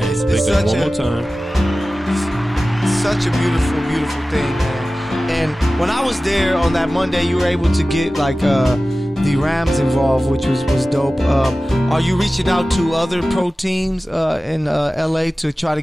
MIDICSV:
0, 0, Header, 1, 5, 480
1, 0, Start_track
1, 0, Tempo, 507614
1, 1461, Time_signature, 4, 2, 24, 8
1, 12692, End_track
2, 0, Start_track
2, 0, Title_t, "Tine electric piano"
2, 0, Program_c, 0, 4
2, 0, Control_c, 0, 64, 127
2, 19, Note_on_c, 0, 69, 38
2, 191, Note_on_c, 0, 72, 33
2, 356, Note_on_c, 0, 74, 35
2, 1471, Control_c, 0, 64, 0
2, 1664, Note_off_c, 0, 69, 0
2, 1810, Note_off_c, 0, 72, 0
2, 1952, Note_off_c, 0, 74, 0
2, 7390, Control_c, 0, 64, 127
2, 7461, Note_on_c, 0, 67, 50
2, 9145, Note_on_c, 0, 72, 35
2, 9155, Control_c, 0, 64, 0
2, 9299, Control_c, 0, 64, 127
2, 9303, Note_off_c, 0, 67, 0
2, 10101, Note_on_c, 0, 74, 31
2, 10984, Note_off_c, 0, 72, 0
2, 11074, Control_c, 0, 64, 0
2, 11262, Note_off_c, 0, 74, 0
2, 12692, End_track
3, 0, Start_track
3, 0, Title_t, "Nylon-string guitar"
3, 0, Program_c, 1, 24
3, 0, Note_on_c, 1, 58, 46
3, 19, Note_on_c, 1, 62, 44
3, 24, Note_on_c, 1, 69, 45
3, 26, Note_on_c, 1, 72, 44
3, 473, Note_off_c, 1, 58, 0
3, 497, Note_off_c, 1, 62, 0
3, 498, Note_off_c, 1, 69, 0
3, 500, Note_off_c, 1, 72, 0
3, 501, Note_on_c, 1, 53, 50
3, 739, Note_on_c, 1, 62, 46
3, 747, Note_on_c, 1, 69, 47
3, 748, Note_on_c, 1, 72, 52
3, 1438, Note_off_c, 1, 53, 0
3, 1442, Note_off_c, 1, 62, 0
3, 1444, Note_off_c, 1, 69, 0
3, 1446, Note_off_c, 1, 72, 0
3, 1463, Note_on_c, 1, 51, 51
3, 1464, Note_on_c, 1, 55, 49
3, 1467, Note_on_c, 1, 62, 46
3, 1472, Note_on_c, 1, 65, 47
3, 1904, Note_off_c, 1, 55, 0
3, 1906, Note_off_c, 1, 62, 0
3, 1909, Note_off_c, 1, 65, 0
3, 1948, Note_on_c, 1, 55, 49
3, 1954, Note_on_c, 1, 62, 44
3, 1957, Note_on_c, 1, 65, 44
3, 2399, Note_off_c, 1, 51, 0
3, 2421, Note_on_c, 1, 46, 51
3, 2627, Note_off_c, 1, 55, 0
3, 2630, Note_off_c, 1, 62, 0
3, 2631, Note_off_c, 1, 65, 0
3, 2663, Note_on_c, 1, 55, 46
3, 2669, Note_on_c, 1, 62, 56
3, 2672, Note_on_c, 1, 65, 58
3, 3105, Note_off_c, 1, 55, 0
3, 3108, Note_off_c, 1, 62, 0
3, 3108, Note_off_c, 1, 65, 0
3, 3150, Note_on_c, 1, 57, 60
3, 3156, Note_on_c, 1, 60, 62
3, 3157, Note_on_c, 1, 65, 58
3, 3358, Note_off_c, 1, 46, 0
3, 3392, Note_on_c, 1, 50, 49
3, 3829, Note_off_c, 1, 57, 0
3, 3830, Note_off_c, 1, 60, 0
3, 3832, Note_off_c, 1, 65, 0
3, 4108, Note_on_c, 1, 57, 56
3, 4113, Note_on_c, 1, 60, 53
3, 4118, Note_on_c, 1, 65, 53
3, 4324, Note_off_c, 1, 50, 0
3, 4348, Note_on_c, 1, 45, 53
3, 4787, Note_off_c, 1, 57, 0
3, 4790, Note_off_c, 1, 60, 0
3, 4791, Note_off_c, 1, 65, 0
3, 4826, Note_on_c, 1, 57, 51
3, 4832, Note_on_c, 1, 60, 51
3, 4837, Note_on_c, 1, 65, 55
3, 5134, Note_off_c, 1, 57, 0
3, 5137, Note_off_c, 1, 60, 0
3, 5138, Note_off_c, 1, 65, 0
3, 5282, Note_off_c, 1, 45, 0
3, 5302, Note_on_c, 1, 50, 43
3, 5306, Note_on_c, 1, 57, 46
3, 5308, Note_on_c, 1, 60, 42
3, 5312, Note_on_c, 1, 65, 52
3, 5985, Note_off_c, 1, 57, 0
3, 5987, Note_off_c, 1, 60, 0
3, 5989, Note_off_c, 1, 65, 0
3, 6022, Note_on_c, 1, 57, 52
3, 6028, Note_on_c, 1, 60, 51
3, 6035, Note_on_c, 1, 65, 60
3, 6239, Note_off_c, 1, 50, 0
3, 6267, Note_on_c, 1, 50, 48
3, 6705, Note_off_c, 1, 57, 0
3, 6706, Note_off_c, 1, 60, 0
3, 6710, Note_off_c, 1, 65, 0
3, 6746, Note_on_c, 1, 57, 52
3, 6751, Note_on_c, 1, 60, 49
3, 6757, Note_on_c, 1, 65, 58
3, 7186, Note_off_c, 1, 57, 0
3, 7189, Note_off_c, 1, 60, 0
3, 7190, Note_off_c, 1, 65, 0
3, 7201, Note_off_c, 1, 50, 0
3, 7228, Note_on_c, 1, 51, 46
3, 7231, Note_on_c, 1, 55, 48
3, 7234, Note_on_c, 1, 62, 45
3, 7240, Note_on_c, 1, 65, 50
3, 7908, Note_off_c, 1, 55, 0
3, 7910, Note_off_c, 1, 62, 0
3, 7911, Note_off_c, 1, 65, 0
3, 7950, Note_on_c, 1, 55, 51
3, 7954, Note_on_c, 1, 62, 51
3, 7957, Note_on_c, 1, 65, 54
3, 8161, Note_off_c, 1, 51, 0
3, 8628, Note_off_c, 1, 55, 0
3, 8629, Note_off_c, 1, 62, 0
3, 8631, Note_off_c, 1, 65, 0
3, 8661, Note_on_c, 1, 55, 49
3, 8667, Note_on_c, 1, 62, 48
3, 8670, Note_on_c, 1, 65, 54
3, 8971, Note_off_c, 1, 55, 0
3, 8972, Note_off_c, 1, 62, 0
3, 8975, Note_off_c, 1, 65, 0
3, 9143, Note_on_c, 1, 50, 46
3, 9146, Note_on_c, 1, 57, 45
3, 9153, Note_on_c, 1, 65, 54
3, 9155, Note_on_c, 1, 60, 44
3, 9824, Note_off_c, 1, 57, 0
3, 9826, Note_off_c, 1, 60, 0
3, 9828, Note_off_c, 1, 65, 0
3, 9860, Note_on_c, 1, 57, 51
3, 9867, Note_on_c, 1, 60, 54
3, 9870, Note_on_c, 1, 65, 56
3, 10079, Note_off_c, 1, 50, 0
3, 10102, Note_on_c, 1, 50, 51
3, 10542, Note_off_c, 1, 57, 0
3, 10544, Note_off_c, 1, 60, 0
3, 10547, Note_off_c, 1, 65, 0
3, 10584, Note_on_c, 1, 57, 52
3, 10592, Note_on_c, 1, 60, 50
3, 10595, Note_on_c, 1, 65, 55
3, 11024, Note_off_c, 1, 57, 0
3, 11028, Note_off_c, 1, 60, 0
3, 11028, Note_off_c, 1, 65, 0
3, 11036, Note_off_c, 1, 50, 0
3, 11063, Note_on_c, 1, 48, 52
3, 11067, Note_on_c, 1, 58, 50
3, 11071, Note_on_c, 1, 64, 50
3, 11071, Note_on_c, 1, 67, 57
3, 11744, Note_off_c, 1, 58, 0
3, 11744, Note_off_c, 1, 64, 0
3, 11746, Note_off_c, 1, 67, 0
3, 11773, Note_on_c, 1, 58, 54
3, 11778, Note_on_c, 1, 64, 51
3, 11782, Note_on_c, 1, 67, 58
3, 11997, Note_off_c, 1, 48, 0
3, 12016, Note_on_c, 1, 55, 50
3, 12458, Note_off_c, 1, 58, 0
3, 12459, Note_off_c, 1, 64, 0
3, 12460, Note_off_c, 1, 67, 0
3, 12495, Note_on_c, 1, 58, 52
3, 12502, Note_on_c, 1, 64, 52
3, 12506, Note_on_c, 1, 67, 51
3, 12692, Note_off_c, 1, 55, 0
3, 12692, Note_off_c, 1, 58, 0
3, 12692, Note_off_c, 1, 64, 0
3, 12692, Note_off_c, 1, 67, 0
3, 12692, End_track
4, 0, Start_track
4, 0, Title_t, "Upright bass"
4, 0, Program_c, 2, 32
4, 0, Note_on_c, 2, 34, 88
4, 217, Note_off_c, 2, 34, 0
4, 255, Note_on_c, 2, 41, 75
4, 480, Note_off_c, 2, 41, 0
4, 500, Note_on_c, 2, 41, 69
4, 947, Note_off_c, 2, 41, 0
4, 981, Note_on_c, 2, 41, 73
4, 1428, Note_off_c, 2, 41, 0
4, 1464, Note_on_c, 2, 39, 89
4, 2145, Note_off_c, 2, 39, 0
4, 2184, Note_on_c, 2, 34, 77
4, 2406, Note_off_c, 2, 34, 0
4, 2424, Note_on_c, 2, 34, 77
4, 2870, Note_off_c, 2, 34, 0
4, 2907, Note_on_c, 2, 34, 74
4, 3351, Note_off_c, 2, 34, 0
4, 3384, Note_on_c, 2, 38, 87
4, 4066, Note_off_c, 2, 38, 0
4, 4104, Note_on_c, 2, 33, 75
4, 4327, Note_off_c, 2, 33, 0
4, 4345, Note_on_c, 2, 33, 78
4, 4791, Note_off_c, 2, 33, 0
4, 4824, Note_on_c, 2, 33, 70
4, 5270, Note_off_c, 2, 33, 0
4, 5302, Note_on_c, 2, 38, 84
4, 5985, Note_off_c, 2, 38, 0
4, 6024, Note_on_c, 2, 41, 77
4, 6247, Note_off_c, 2, 41, 0
4, 6265, Note_on_c, 2, 41, 71
4, 6710, Note_off_c, 2, 41, 0
4, 6750, Note_on_c, 2, 41, 74
4, 7193, Note_off_c, 2, 41, 0
4, 7222, Note_on_c, 2, 39, 89
4, 7905, Note_off_c, 2, 39, 0
4, 7939, Note_on_c, 2, 34, 70
4, 8164, Note_off_c, 2, 34, 0
4, 8183, Note_on_c, 2, 34, 68
4, 8629, Note_off_c, 2, 34, 0
4, 8667, Note_on_c, 2, 33, 73
4, 9111, Note_off_c, 2, 33, 0
4, 9138, Note_on_c, 2, 38, 85
4, 9822, Note_off_c, 2, 38, 0
4, 9860, Note_on_c, 2, 41, 76
4, 10084, Note_off_c, 2, 41, 0
4, 10098, Note_on_c, 2, 41, 76
4, 10545, Note_off_c, 2, 41, 0
4, 10582, Note_on_c, 2, 38, 73
4, 11027, Note_off_c, 2, 38, 0
4, 11054, Note_on_c, 2, 36, 80
4, 11738, Note_off_c, 2, 36, 0
4, 11776, Note_on_c, 2, 43, 86
4, 12000, Note_off_c, 2, 43, 0
4, 12014, Note_on_c, 2, 43, 73
4, 12462, Note_off_c, 2, 43, 0
4, 12495, Note_on_c, 2, 43, 73
4, 12692, Note_off_c, 2, 43, 0
4, 12692, End_track
5, 0, Start_track
5, 0, Title_t, "Drums"
5, 17, Note_on_c, 9, 37, 47
5, 17, Note_on_c, 9, 42, 39
5, 111, Note_off_c, 9, 37, 0
5, 111, Note_off_c, 9, 42, 0
5, 256, Note_on_c, 9, 36, 22
5, 258, Note_on_c, 9, 42, 41
5, 350, Note_off_c, 9, 36, 0
5, 353, Note_off_c, 9, 42, 0
5, 497, Note_on_c, 9, 37, 52
5, 497, Note_on_c, 9, 42, 50
5, 499, Note_on_c, 9, 36, 48
5, 592, Note_off_c, 9, 37, 0
5, 592, Note_off_c, 9, 42, 0
5, 593, Note_off_c, 9, 36, 0
5, 741, Note_on_c, 9, 42, 37
5, 835, Note_off_c, 9, 42, 0
5, 981, Note_on_c, 9, 42, 36
5, 1075, Note_off_c, 9, 42, 0
5, 1221, Note_on_c, 9, 36, 23
5, 1222, Note_on_c, 9, 42, 38
5, 1316, Note_off_c, 9, 36, 0
5, 1317, Note_off_c, 9, 42, 0
5, 1463, Note_on_c, 9, 36, 52
5, 1463, Note_on_c, 9, 37, 53
5, 1463, Note_on_c, 9, 42, 52
5, 1557, Note_off_c, 9, 36, 0
5, 1557, Note_off_c, 9, 37, 0
5, 1557, Note_off_c, 9, 42, 0
5, 1707, Note_on_c, 9, 42, 40
5, 1801, Note_off_c, 9, 42, 0
5, 1946, Note_on_c, 9, 42, 35
5, 2040, Note_off_c, 9, 42, 0
5, 2183, Note_on_c, 9, 42, 41
5, 2184, Note_on_c, 9, 36, 22
5, 2278, Note_off_c, 9, 42, 0
5, 2279, Note_off_c, 9, 36, 0
5, 2425, Note_on_c, 9, 36, 52
5, 2428, Note_on_c, 9, 37, 53
5, 2428, Note_on_c, 9, 42, 47
5, 2519, Note_off_c, 9, 36, 0
5, 2522, Note_off_c, 9, 37, 0
5, 2522, Note_off_c, 9, 42, 0
5, 2668, Note_on_c, 9, 42, 35
5, 2762, Note_off_c, 9, 42, 0
5, 2904, Note_on_c, 9, 42, 36
5, 2999, Note_off_c, 9, 42, 0
5, 3143, Note_on_c, 9, 36, 22
5, 3144, Note_on_c, 9, 37, 53
5, 3144, Note_on_c, 9, 42, 38
5, 3238, Note_off_c, 9, 36, 0
5, 3239, Note_off_c, 9, 37, 0
5, 3239, Note_off_c, 9, 42, 0
5, 3383, Note_on_c, 9, 42, 47
5, 3384, Note_on_c, 9, 36, 55
5, 3477, Note_off_c, 9, 42, 0
5, 3478, Note_off_c, 9, 36, 0
5, 3626, Note_on_c, 9, 42, 38
5, 3720, Note_off_c, 9, 42, 0
5, 3868, Note_on_c, 9, 37, 53
5, 3868, Note_on_c, 9, 42, 37
5, 3962, Note_off_c, 9, 37, 0
5, 3962, Note_off_c, 9, 42, 0
5, 4104, Note_on_c, 9, 36, 21
5, 4109, Note_on_c, 9, 42, 40
5, 4198, Note_off_c, 9, 36, 0
5, 4204, Note_off_c, 9, 42, 0
5, 4343, Note_on_c, 9, 36, 49
5, 4344, Note_on_c, 9, 37, 53
5, 4344, Note_on_c, 9, 42, 53
5, 4437, Note_off_c, 9, 36, 0
5, 4438, Note_off_c, 9, 37, 0
5, 4438, Note_off_c, 9, 42, 0
5, 4585, Note_on_c, 9, 42, 38
5, 4680, Note_off_c, 9, 42, 0
5, 4825, Note_on_c, 9, 42, 37
5, 4919, Note_off_c, 9, 42, 0
5, 5063, Note_on_c, 9, 36, 23
5, 5065, Note_on_c, 9, 42, 42
5, 5157, Note_off_c, 9, 36, 0
5, 5160, Note_off_c, 9, 42, 0
5, 5303, Note_on_c, 9, 36, 56
5, 5305, Note_on_c, 9, 37, 54
5, 5305, Note_on_c, 9, 42, 53
5, 5397, Note_off_c, 9, 36, 0
5, 5399, Note_off_c, 9, 37, 0
5, 5399, Note_off_c, 9, 42, 0
5, 5544, Note_on_c, 9, 42, 39
5, 5639, Note_off_c, 9, 42, 0
5, 5782, Note_on_c, 9, 42, 42
5, 5877, Note_off_c, 9, 42, 0
5, 6022, Note_on_c, 9, 42, 40
5, 6023, Note_on_c, 9, 36, 22
5, 6117, Note_off_c, 9, 36, 0
5, 6117, Note_off_c, 9, 42, 0
5, 6262, Note_on_c, 9, 36, 53
5, 6262, Note_on_c, 9, 37, 51
5, 6262, Note_on_c, 9, 42, 50
5, 6356, Note_off_c, 9, 37, 0
5, 6356, Note_off_c, 9, 42, 0
5, 6357, Note_off_c, 9, 36, 0
5, 6504, Note_on_c, 9, 42, 38
5, 6598, Note_off_c, 9, 42, 0
5, 6748, Note_on_c, 9, 42, 36
5, 6842, Note_off_c, 9, 42, 0
5, 6984, Note_on_c, 9, 36, 22
5, 6988, Note_on_c, 9, 37, 52
5, 6988, Note_on_c, 9, 42, 38
5, 7078, Note_off_c, 9, 36, 0
5, 7082, Note_off_c, 9, 37, 0
5, 7082, Note_off_c, 9, 42, 0
5, 7224, Note_on_c, 9, 36, 55
5, 7224, Note_on_c, 9, 42, 50
5, 7319, Note_off_c, 9, 36, 0
5, 7319, Note_off_c, 9, 42, 0
5, 7467, Note_on_c, 9, 42, 37
5, 7562, Note_off_c, 9, 42, 0
5, 7705, Note_on_c, 9, 37, 51
5, 7705, Note_on_c, 9, 42, 38
5, 7799, Note_off_c, 9, 37, 0
5, 7799, Note_off_c, 9, 42, 0
5, 7941, Note_on_c, 9, 36, 22
5, 7943, Note_on_c, 9, 42, 38
5, 8036, Note_off_c, 9, 36, 0
5, 8037, Note_off_c, 9, 42, 0
5, 8181, Note_on_c, 9, 36, 55
5, 8182, Note_on_c, 9, 37, 55
5, 8182, Note_on_c, 9, 42, 52
5, 8276, Note_off_c, 9, 36, 0
5, 8276, Note_off_c, 9, 37, 0
5, 8276, Note_off_c, 9, 42, 0
5, 8420, Note_on_c, 9, 42, 39
5, 8514, Note_off_c, 9, 42, 0
5, 8659, Note_on_c, 9, 42, 37
5, 8753, Note_off_c, 9, 42, 0
5, 8898, Note_on_c, 9, 42, 43
5, 8899, Note_on_c, 9, 36, 22
5, 8992, Note_off_c, 9, 42, 0
5, 8994, Note_off_c, 9, 36, 0
5, 9137, Note_on_c, 9, 37, 54
5, 9137, Note_on_c, 9, 42, 56
5, 9138, Note_on_c, 9, 36, 53
5, 9232, Note_off_c, 9, 36, 0
5, 9232, Note_off_c, 9, 37, 0
5, 9232, Note_off_c, 9, 42, 0
5, 9378, Note_on_c, 9, 42, 39
5, 9472, Note_off_c, 9, 42, 0
5, 9621, Note_on_c, 9, 42, 39
5, 9715, Note_off_c, 9, 42, 0
5, 9858, Note_on_c, 9, 36, 21
5, 9861, Note_on_c, 9, 42, 43
5, 9953, Note_off_c, 9, 36, 0
5, 9955, Note_off_c, 9, 42, 0
5, 10095, Note_on_c, 9, 37, 53
5, 10095, Note_on_c, 9, 42, 52
5, 10097, Note_on_c, 9, 36, 54
5, 10190, Note_off_c, 9, 37, 0
5, 10190, Note_off_c, 9, 42, 0
5, 10192, Note_off_c, 9, 36, 0
5, 10334, Note_on_c, 9, 42, 41
5, 10428, Note_off_c, 9, 42, 0
5, 10574, Note_on_c, 9, 42, 36
5, 10669, Note_off_c, 9, 42, 0
5, 10816, Note_on_c, 9, 36, 22
5, 10816, Note_on_c, 9, 37, 59
5, 10816, Note_on_c, 9, 42, 38
5, 10910, Note_off_c, 9, 36, 0
5, 10911, Note_off_c, 9, 37, 0
5, 10911, Note_off_c, 9, 42, 0
5, 11050, Note_on_c, 9, 42, 50
5, 11054, Note_on_c, 9, 36, 54
5, 11145, Note_off_c, 9, 42, 0
5, 11149, Note_off_c, 9, 36, 0
5, 11297, Note_on_c, 9, 42, 36
5, 11391, Note_off_c, 9, 42, 0
5, 11534, Note_on_c, 9, 37, 49
5, 11534, Note_on_c, 9, 42, 36
5, 11629, Note_off_c, 9, 37, 0
5, 11629, Note_off_c, 9, 42, 0
5, 11775, Note_on_c, 9, 36, 21
5, 11777, Note_on_c, 9, 42, 37
5, 11870, Note_off_c, 9, 36, 0
5, 11871, Note_off_c, 9, 42, 0
5, 12015, Note_on_c, 9, 36, 52
5, 12016, Note_on_c, 9, 37, 51
5, 12016, Note_on_c, 9, 42, 47
5, 12109, Note_off_c, 9, 36, 0
5, 12110, Note_off_c, 9, 37, 0
5, 12110, Note_off_c, 9, 42, 0
5, 12255, Note_on_c, 9, 42, 34
5, 12349, Note_off_c, 9, 42, 0
5, 12497, Note_on_c, 9, 42, 35
5, 12592, Note_off_c, 9, 42, 0
5, 12692, End_track
0, 0, End_of_file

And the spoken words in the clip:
Thing, it's, big it's such One a, more time. Such a beautiful, beautiful thing, man. And when I was there on that Monday, you were able to get like uh, the Rams involved, which was was dope. Um, are you reaching out to other pro teams uh, in uh, LA to try to